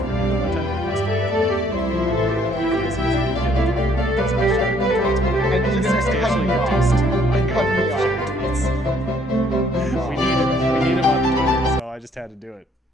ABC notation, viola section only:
X:1
M:4/4
L:1/8
Q:1/4=143
K:C
V:1 name="Viola section" clef=bass
G,2 G,4 A,2 | G, F, E,4 G,2 | A, A, A, A, G, G, G, G, | G, G, G, G, A, A, A, A, |
G, G, G, G, G, G, G, G, | G, G, E, G, A, G, F, E, | [E,C]2 [E,C]2 [E,C]4 |]